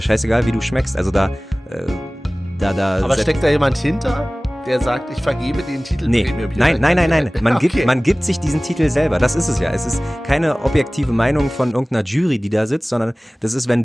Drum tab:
HH |px-x-x-o|px-x-x-o|px-x-x-o|px-x-x-o|
SD |--r---r-|--r---r-|--r---r-|--r---r-|
BD |oooooooo|oooooooo|oooooooo|oooooooo|